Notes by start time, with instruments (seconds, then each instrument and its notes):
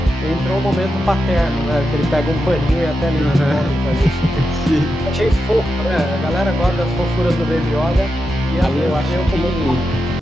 0.05 picked electric bass C2, distorted electric guitar C3 G3 C4 E4, kick, closed hi-hat
0.39 picked electric bass C2, distorted electric guitar C3, closed hi-hat
0.72 picked electric bass F2, distorted electric guitar G3, snare, closed hi-hat, tambourine
1.05 picked electric bass C2, distorted electric guitar E4, closed hi-hat
1.36 picked electric bass A#1, distorted electric guitar A#2 D3 F3 A#3 F4, kick, closed hi-hat
1.70 picked electric bass A#1, distorted electric guitar F3, closed hi-hat
1.87 snare
2.03 picked electric bass A#1, distorted electric guitar A#3, snare, closed hi-hat, tambourine
2.35 picked electric bass B1, distorted electric guitar D3, closed hi-hat
2.68 picked electric bass C2, distorted electric guitar C3 G3 C4 E4, kick, closed hi-hat
3.01 picked electric bass C2, distorted electric guitar C3, closed hi-hat
3.34 picked electric bass F2, distorted electric guitar G3, snare, closed hi-hat, tambourine
3.67 picked electric bass C2, distorted electric guitar E4, closed hi-hat
3.99 picked electric bass F1, distorted electric guitar F3 A3 C4 F4, kick, closed hi-hat
4.33 picked electric bass F1, distorted electric guitar A3, closed hi-hat
4.66 picked electric bass F1, distorted electric guitar C4, snare, closed hi-hat, tambourine
4.99 picked electric bass F1, distorted electric guitar F3, closed hi-hat
5.31 picked electric bass C2, distorted electric guitar C3 G3 C4 E4, kick, closed hi-hat
5.65 picked electric bass C2, distorted electric guitar C3, closed hi-hat
5.97 picked electric bass F2, distorted electric guitar G3, snare, closed hi-hat, tambourine
6.30 picked electric bass C2, distorted electric guitar E4, closed hi-hat
6.62 picked electric bass A#1, distorted electric guitar A#2 D3 F3 A#3, kick, closed hi-hat
6.66 distorted electric guitar F4
6.97 picked electric bass A#1, distorted electric guitar F3, closed hi-hat
7.30 picked electric bass A#1, distorted electric guitar A#3, snare, closed hi-hat, tambourine
7.62 picked electric bass A#1, distorted electric guitar D3, closed hi-hat
7.95 picked electric bass C2, distorted electric guitar C3 G3 C4 E4, kick, closed hi-hat
8.28 picked electric bass C2, distorted electric guitar C3, closed hi-hat
8.62 picked electric bass F2, distorted electric guitar G3, kick, snare, closed hi-hat, tambourine
8.95 picked electric bass C2, distorted electric guitar E4, closed hi-hat
9.11 snare
9.26 picked electric bass F1, distorted electric guitar F3 A3 C4 F4, kick, snare
9.61 picked electric bass F1, distorted electric guitar A3, high tom
9.93 picked electric bass F1, distorted electric guitar C4, mid tom
10.10 mid tom